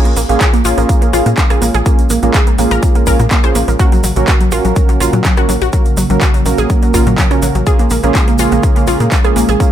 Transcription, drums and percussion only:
0.05 closed hi-hat soft
0.05 shaker soft
0.17 open hi-hat loud
0.17 shaker medium
0.29 closed hi-hat soft
0.29 shaker soft
0.41 kick loud
0.41 clap loud
0.41 closed hi-hat medium
0.41 shaker soft
0.54 closed hi-hat soft
0.54 shaker soft
0.65 open hi-hat loud
0.65 shaker medium
0.78 closed hi-hat soft
0.78 shaker soft
0.89 kick loud
0.89 closed hi-hat medium
0.89 shaker medium
1.02 closed hi-hat soft
1.02 shaker soft
1.13 cross-stick medium
1.13 open hi-hat loud
1.13 shaker medium
1.26 closed hi-hat soft
1.26 shaker soft
1.37 kick loud
1.37 clap loud
1.37 closed hi-hat medium
1.37 shaker soft
1.50 cross-stick medium
1.50 closed hi-hat soft
1.50 shaker soft
1.62 open hi-hat loud
1.62 shaker medium
1.74 closed hi-hat soft
1.74 shaker soft
1.86 kick loud
1.86 closed hi-hat medium
1.86 shaker medium
1.99 closed hi-hat soft
1.99 shaker soft
2.10 open hi-hat loud
2.10 shaker medium
2.23 closed hi-hat soft
2.23 shaker soft
2.34 kick loud
2.34 clap loud
2.34 closed hi-hat medium
2.34 shaker soft
2.47 closed hi-hat soft
2.47 shaker soft
2.58 open hi-hat medium
2.58 shaker medium
2.71 closed hi-hat soft
2.71 shaker soft
2.83 kick loud
2.83 closed hi-hat medium
2.83 shaker medium
2.95 closed hi-hat soft
2.95 shaker soft
3.07 kick medium
3.07 cross-stick medium
3.07 open hi-hat loud
3.07 shaker medium
3.20 closed hi-hat soft
3.20 shaker soft
3.31 kick loud
3.31 clap loud
3.31 closed hi-hat medium
3.31 shaker soft
3.44 cross-stick medium
3.44 closed hi-hat soft
3.44 shaker soft
3.55 open hi-hat loud
3.55 shaker medium
3.68 closed hi-hat soft
3.68 shaker soft
3.79 kick loud
3.79 closed hi-hat medium
3.79 shaker soft
3.92 closed hi-hat soft
3.92 shaker soft
4.04 open hi-hat loud
4.04 shaker medium
4.16 closed hi-hat soft
4.16 shaker soft
4.28 kick loud
4.28 clap loud
4.28 closed hi-hat medium
4.28 shaker soft
4.40 closed hi-hat soft
4.40 shaker soft
4.52 open hi-hat loud
4.52 shaker medium
4.65 closed hi-hat soft
4.65 shaker soft
4.76 kick loud
4.76 closed hi-hat medium
4.76 shaker soft
4.89 closed hi-hat soft
4.89 shaker soft
5.00 cross-stick medium
5.00 open hi-hat loud
5.00 shaker medium
5.13 closed hi-hat soft
5.13 shaker soft
5.25 kick loud
5.25 clap loud
5.25 closed hi-hat medium
5.25 shaker medium
5.37 cross-stick medium
5.37 closed hi-hat soft
5.37 shaker soft
5.49 open hi-hat loud
5.49 shaker medium
5.62 closed hi-hat soft
5.62 shaker soft
5.73 kick loud
5.73 closed hi-hat medium
5.73 shaker medium
5.85 closed hi-hat soft
5.85 shaker soft
5.97 open hi-hat loud
5.97 shaker loud
6.10 closed hi-hat soft
6.10 shaker soft
6.21 kick loud
6.21 clap loud
6.21 closed hi-hat medium
6.21 shaker medium
6.34 closed hi-hat soft
6.34 shaker soft
6.46 open hi-hat loud
6.46 shaker medium
6.58 closed hi-hat soft
6.58 shaker soft
6.70 kick loud
6.70 closed hi-hat medium
6.70 shaker soft
6.83 closed hi-hat soft
6.83 shaker soft
6.94 kick medium
6.94 cross-stick medium
6.94 open hi-hat loud
6.94 shaker medium
7.07 closed hi-hat soft
7.07 shaker soft
7.18 kick loud
7.18 clap loud
7.18 closed hi-hat medium
7.18 shaker medium
7.31 cross-stick medium
7.31 closed hi-hat soft
7.31 shaker soft
7.42 open hi-hat loud
7.42 shaker medium
7.55 closed hi-hat soft
7.55 shaker soft
7.67 kick loud
7.67 closed hi-hat medium
7.67 shaker medium
7.79 closed hi-hat soft
7.79 shaker soft
7.90 open hi-hat loud
7.90 shaker medium
8.03 closed hi-hat soft
8.03 shaker soft
8.15 kick loud
8.15 clap loud
8.15 closed hi-hat medium
8.15 shaker medium
8.28 closed hi-hat soft
8.28 shaker soft
8.39 open hi-hat medium
8.39 shaker medium
8.52 closed hi-hat soft
8.52 shaker soft
8.63 kick loud
8.63 closed hi-hat medium
8.63 shaker soft
8.76 closed hi-hat soft
8.76 shaker soft
8.87 cross-stick medium
8.87 open hi-hat loud
8.87 shaker medium
9.00 closed hi-hat soft
9.00 shaker soft
9.12 kick loud
9.12 clap loud
9.12 closed hi-hat medium
9.12 shaker medium
9.24 cross-stick medium
9.24 closed hi-hat soft
9.24 shaker soft
9.36 open hi-hat loud
9.36 shaker medium
9.49 closed hi-hat soft
9.49 shaker soft
9.60 kick loud
9.60 closed hi-hat medium
9.60 shaker soft

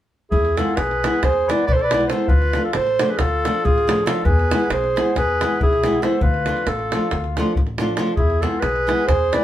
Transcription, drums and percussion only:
0.31 davul low medium
0.45 davul high soft
0.57 davul high medium
0.77 davul high medium
0.91 davul high soft
1.04 davul high medium
1.23 davul high medium
1.23 davul low medium
1.50 davul high medium
1.69 davul low medium
1.79 davul high soft
1.91 davul high medium
2.01 davul high soft
2.10 davul high medium
2.28 davul low medium
2.42 davul high soft
2.53 davul high medium
2.73 davul high medium
2.87 davul high soft
2.99 davul high medium
3.19 davul high medium
3.19 davul low medium
3.45 davul high medium
3.65 davul low medium
3.78 davul high soft
3.89 davul high medium
4.07 davul high medium
4.26 davul low loud
4.39 davul high soft
4.51 davul high medium
4.70 davul high medium
4.84 davul high soft
4.97 davul high medium
5.16 davul high medium
5.16 davul low medium
5.41 davul high medium
5.61 davul low medium
5.73 davul high soft
5.83 davul high medium
5.93 davul high soft
6.03 davul high medium
6.21 davul low medium
6.34 davul high soft
6.46 davul high medium
6.57 davul high soft
6.67 davul high medium
6.79 davul high soft
6.92 davul high medium
7.11 davul high medium
7.24 davul high soft
7.37 davul high medium
7.47 davul high soft
7.56 davul low medium
7.67 davul high soft
7.78 davul high medium
7.97 davul high medium
8.07 davul high soft
8.17 davul low medium
8.30 davul high soft
8.43 davul high medium
8.62 davul high medium
8.76 davul high soft
8.89 davul high medium
9.09 davul high medium
9.09 davul low medium
9.33 davul high medium

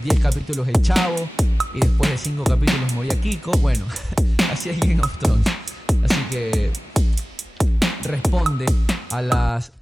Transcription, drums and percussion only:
0.10 kick loud
0.10 closed hi-hat medium
0.10 ride soft
0.32 closed hi-hat medium
0.53 closed hi-hat medium
0.75 kick loud
0.75 closed hi-hat medium
0.96 snare loud
0.96 closed hi-hat medium
1.17 closed hi-hat medium
1.39 kick loud
1.39 closed hi-hat medium
1.60 closed hi-hat medium
1.60 high woodblock medium
1.82 kick loud
1.82 closed hi-hat medium
1.82 ride soft
2.03 snare medium
2.03 closed hi-hat medium
2.25 closed hi-hat medium
2.46 kick loud
2.46 closed hi-hat medium
2.67 snare loud
2.67 closed hi-hat medium
2.89 closed hi-hat medium
3.10 kick medium
3.10 closed hi-hat medium
3.32 closed hi-hat medium
3.53 kick loud
3.53 closed hi-hat medium
3.53 ride soft
3.75 closed hi-hat medium
3.96 closed hi-hat medium
4.18 kick loud
4.18 closed hi-hat medium
4.39 snare loud
4.39 closed hi-hat medium
4.60 closed hi-hat medium
4.82 kick loud
4.82 closed hi-hat medium
5.03 closed hi-hat medium
5.03 high woodblock medium
5.25 kick loud
5.25 closed hi-hat medium
5.25 ride soft
5.46 snare medium
5.46 closed hi-hat medium
5.68 closed hi-hat medium
5.89 kick loud
5.89 closed hi-hat medium
6.10 snare loud
6.10 closed hi-hat medium
6.32 closed hi-hat medium
6.53 kick medium
6.53 closed hi-hat medium
6.75 closed hi-hat medium
6.96 kick loud
6.96 closed hi-hat medium
6.96 ride soft
7.18 closed hi-hat medium
7.39 closed hi-hat medium
7.60 kick loud
7.60 closed hi-hat medium
7.82 snare loud
7.82 closed hi-hat medium
8.03 closed hi-hat medium
8.25 kick loud
8.25 closed hi-hat medium
8.46 closed hi-hat medium
8.46 high woodblock medium
8.68 kick loud
8.68 closed hi-hat medium
8.68 ride soft
8.89 snare medium
8.89 closed hi-hat medium
9.10 closed hi-hat medium
9.32 kick loud
9.32 closed hi-hat medium
9.32 high woodblock medium

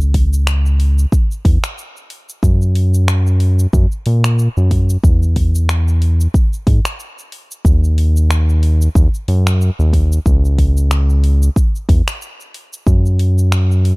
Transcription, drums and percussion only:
0.01 shaker soft
0.14 kick medium
0.14 open hi-hat medium
0.33 shaker medium
0.47 finger snap medium
0.47 shaker medium
0.66 shaker soft
0.80 open hi-hat medium
0.98 shaker medium
1.12 kick loud
1.12 shaker medium
1.31 shaker soft
1.45 kick loud
1.45 open hi-hat medium
1.64 finger snap medium
1.64 shaker medium
1.78 shaker medium
1.97 shaker soft
2.10 open hi-hat medium
2.29 shaker medium
2.43 kick loud
2.43 shaker medium
2.62 shaker soft
2.75 open hi-hat medium
2.94 shaker medium
3.08 finger snap medium
3.08 shaker medium
3.27 shaker soft
3.40 open hi-hat medium
3.59 shaker medium
3.73 kick loud
3.73 shaker medium
3.92 shaker soft
4.06 open hi-hat medium
4.24 finger snap medium
4.24 shaker medium
4.39 shaker medium
4.57 shaker soft
4.71 kick medium
4.71 open hi-hat medium
4.90 shaker medium
5.04 kick loud
5.04 shaker medium
5.23 shaker soft
5.36 kick medium
5.36 open hi-hat medium
5.55 shaker medium
5.69 finger snap medium
5.69 shaker medium
5.88 shaker soft
6.02 open hi-hat medium
6.21 shaker medium
6.34 kick loud
6.34 shaker medium
6.53 shaker soft
6.67 kick loud
6.67 open hi-hat medium
6.85 finger snap medium
6.85 shaker medium
7.00 shaker medium
7.19 shaker soft
7.32 open hi-hat medium
7.51 shaker medium
7.65 kick loud
7.65 shaker medium
7.84 shaker soft
7.98 open hi-hat medium
8.17 shaker medium
8.31 finger snap medium
8.31 shaker medium
8.49 shaker soft
8.63 open hi-hat medium
8.82 shaker medium
8.95 kick loud
8.95 shaker medium
9.14 shaker soft
9.28 open hi-hat medium
9.47 finger snap medium
9.47 shaker medium
9.61 shaker medium
9.80 shaker soft
9.93 kick medium
9.93 open hi-hat medium
10.12 shaker medium
10.26 kick loud
10.26 shaker medium
10.45 shaker soft
10.58 kick medium
10.58 open hi-hat medium
10.77 shaker medium
10.91 finger snap medium
10.91 shaker medium
11.10 shaker soft
11.24 open hi-hat medium
11.43 shaker medium
11.56 kick loud
11.56 shaker medium
11.76 shaker soft
11.89 kick loud
11.89 open hi-hat medium
12.08 finger snap medium
12.08 shaker medium
12.22 shaker medium
12.41 shaker soft
12.54 open hi-hat medium
12.73 shaker medium
12.87 kick loud
12.87 shaker medium
13.06 shaker soft
13.19 open hi-hat medium
13.38 shaker medium
13.52 finger snap medium
13.52 shaker medium
13.71 shaker soft
13.85 open hi-hat medium

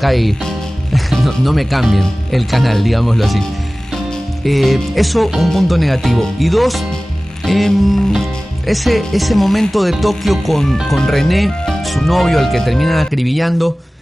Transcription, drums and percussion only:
0.06 bombo low medium
0.06 high conga soft
0.06 long guiro medium
0.42 bombo rim medium
0.42 high conga medium
0.42 short guiro medium
0.61 short guiro medium
0.77 bombo low medium
0.77 high conga soft
0.77 long guiro medium
0.95 bombo rim medium
1.12 bombo rim medium
1.12 high conga medium
1.12 short guiro medium
1.31 short guiro medium
1.48 bombo low medium
1.48 high conga soft
1.48 long guiro medium
1.83 bombo low medium
1.83 bombo rim medium
1.83 high conga medium
1.83 short guiro medium
2.01 short guiro medium
2.17 bombo low medium
2.17 high conga soft
2.17 long guiro medium
2.35 bombo rim medium
2.52 bombo rim medium
2.52 high conga medium
2.52 short guiro medium
2.71 short guiro medium
2.88 bombo low medium
2.88 high conga soft
2.88 long guiro medium
3.22 bombo low medium
3.22 bombo rim medium
3.22 high conga medium
3.22 short guiro medium
3.41 short guiro medium
3.58 bombo low medium
3.58 high conga soft
3.58 long guiro medium
3.92 bombo rim medium
3.92 high conga medium
3.92 short guiro medium
4.11 short guiro medium
4.28 bombo low medium
4.28 high conga soft
4.28 long guiro medium
4.63 bombo rim medium
4.63 high conga medium
4.63 short guiro medium
4.81 short guiro medium
4.97 bombo low medium
4.97 high conga soft
4.97 long guiro medium
5.16 bombo rim medium
5.33 bombo rim medium
5.33 high conga medium
5.33 short guiro medium
5.51 short guiro medium
5.68 bombo low medium
5.68 high conga soft
5.68 long guiro medium
6.04 bombo low medium
6.04 bombo rim medium
6.04 high conga medium
6.04 short guiro medium
6.21 short guiro medium
6.39 bombo low medium
6.39 high conga soft
6.39 long guiro medium
6.57 bombo rim medium
6.74 bombo rim medium
6.74 high conga medium
6.74 short guiro medium
6.92 short guiro medium
7.09 bombo low medium
7.09 high conga soft
7.09 long guiro medium
7.44 bombo rim medium
7.44 high conga medium
7.44 short guiro medium
7.62 short guiro medium
7.80 bombo low medium
7.80 high conga soft
7.80 long guiro medium
7.98 bombo rim medium
8.14 bombo rim medium
8.14 high conga medium
8.14 short guiro medium
8.33 short guiro medium
8.51 bombo low medium
8.51 high conga soft
8.51 long guiro medium
8.86 bombo low medium
8.86 bombo rim medium
8.86 high conga medium
8.86 short guiro medium
9.03 short guiro medium
9.21 bombo low loud
9.21 high conga medium
9.21 long guiro medium
9.92 bombo low medium
9.92 high conga medium
9.92 long guiro loud
10.27 bombo low medium
10.27 high conga medium
10.27 long guiro medium
10.62 bombo low medium
10.62 high conga soft
10.62 long guiro medium
10.80 bombo rim medium
10.97 bombo rim medium
10.97 high conga medium
10.97 short guiro medium
11.15 short guiro medium
11.32 bombo low medium
11.32 high conga soft
11.32 long guiro medium
11.67 bombo low medium
11.67 bombo rim medium
11.67 high conga medium
11.67 short guiro medium
11.85 short guiro medium
12.03 bombo low medium
12.03 high conga soft
12.03 long guiro medium
12.39 bombo rim medium
12.39 high conga medium
12.39 short guiro medium
12.56 short guiro medium
12.74 bombo low medium
12.74 high conga soft
12.74 long guiro medium

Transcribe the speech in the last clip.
Kai no, me cambien el canal, digámoslo así. Eh, eso, un punto negativo. Y dos, em, ese, ese momento de Tokio con, con René su novio, al que termina acribillando,